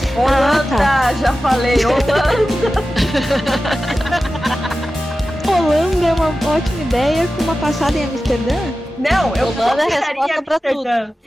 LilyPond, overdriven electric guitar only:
\new Staff \with { instrumentName = "Overdriven electric guitar" } { \time 4/4 \key bes \major \tempo 4 = 122 <c g bes ees' bes'>4 <g bes ees' bes'>8 <bes ees' bes'>8 <c g bes ees' bes'>4 <g bes ees' bes'>8 <bes ees' bes'>8 | <bes, d f bes d' a'>4 <f bes d' a'>8 <f bes d' a'>8 <bes, d f bes d' a'>4 <f bes d' a'>4 | <ees g bes g'>4 <g bes d' g'>8 <bes d' g'>8 <ees g bes g'>4 <g bes d' g'>8 <bes d' g'>8 | <bes, f a d' f'>4 <f a d' f'>4 <bes, f a d' f'>4 <f a d' f'>4 |
<c ees bes c' g'>8 r16 <ees bes c' g'>8 <ees bes c' g'>8 r8. <bes, f bes d' f'>8 <f bes d' f'>8 r8 | }